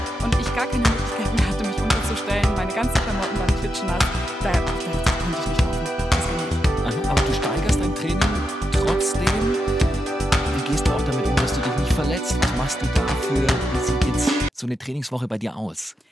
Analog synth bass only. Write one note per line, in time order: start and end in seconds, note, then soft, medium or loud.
0.20 0.31 G1 medium
0.32 0.44 G1 loud
0.46 0.57 G1 medium
0.72 0.83 G1 medium
0.85 0.96 G1 loud
0.99 1.09 G1 medium
1.25 1.36 G1 medium
1.39 1.49 G1 loud
1.51 1.62 G1 medium
1.77 1.88 G1 medium
1.91 2.02 G1 loud
2.04 2.15 D2 medium
2.30 2.41 G1 medium
2.43 2.54 E1 loud
2.56 2.67 E1 medium
2.83 2.94 E1 medium
2.95 3.07 E1 loud
3.09 3.20 E1 medium
3.35 3.46 E1 medium
3.49 3.60 E1 loud
3.62 3.73 E1 medium
3.88 3.99 E1 medium
4.01 4.12 E1 loud
4.14 4.25 B1 medium
4.41 4.52 E1 medium
4.54 4.65 E1 loud
4.67 4.78 E1 medium
4.93 5.04 E1 medium
5.06 5.17 E1 loud
5.20 5.31 E1 medium
5.46 5.57 E1 medium
5.59 5.70 E1 loud
5.72 5.83 E1 medium
5.98 6.09 E1 medium
6.12 6.23 E2 loud
6.25 6.36 E1 medium
6.51 6.62 E2 medium
6.64 6.75 G1 loud
6.78 6.88 G1 medium
7.04 7.15 G1 medium
7.17 7.28 G1 loud
7.30 7.41 G1 medium
7.56 7.67 G1 medium
7.69 7.80 G1 loud
7.83 7.94 G1 medium
8.09 8.20 G1 medium
8.22 8.33 G1 loud
8.35 8.46 D2 medium
8.62 8.73 G1 medium
8.74 8.85 G1 loud
8.88 8.99 G1 medium
9.14 9.25 G1 medium
9.27 9.38 G1 loud
9.41 9.52 G1 medium
9.67 9.78 G1 medium
9.81 9.92 G1 loud
9.93 10.04 G1 medium
10.20 10.31 G1 medium
10.32 10.43 G1 loud
10.46 10.57 D2 medium
10.72 10.83 G1 medium
10.86 10.96 B1 loud
10.99 11.10 B1 medium
11.25 11.36 B1 medium
11.37 11.49 B1 loud
11.51 11.62 B1 medium
11.78 11.89 B1 medium
11.90 12.01 B1 loud
12.04 12.15 B1 medium
12.30 12.41 B1 medium
12.43 12.54 B1 loud
12.56 12.67 F#1 medium
12.83 12.94 B1 medium
12.96 13.07 B1 loud
13.09 13.20 B1 medium
13.35 13.46 B1 medium
13.49 13.60 B1 loud
13.62 13.73 B1 medium
13.88 13.99 B1 medium
14.02 14.12 B1 loud
14.14 14.25 B1 medium
14.41 14.48 F#1 medium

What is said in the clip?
und ich gar keine Möglichkeit mehr hatte, mich unterzustellen. Meine ganzen Klamotten waren klitschenass. Da, da, das konnte ich nicht laufen. Das ging nicht. Aha, aber du steigerst dein Training trotzdem. wie gehst du auch damit um, dass du dich nicht verletzt? Was machst du dafür? Wie sieht jetzt so eine Trainingswoche bei dir aus?